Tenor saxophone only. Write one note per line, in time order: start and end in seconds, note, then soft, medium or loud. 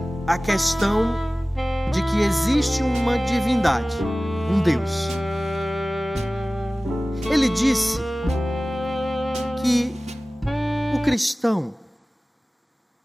0.49 1.50 E4 medium
1.57 1.93 C4 medium
1.92 2.56 E4 medium
2.54 2.69 B3 medium
2.68 3.76 C4 medium
3.74 4.06 A#3 medium
4.05 4.80 A3 medium
4.78 7.06 G3 medium
7.25 7.98 A3 medium
7.97 8.31 A#3 medium
8.30 10.07 C4 medium
10.46 11.14 D4 medium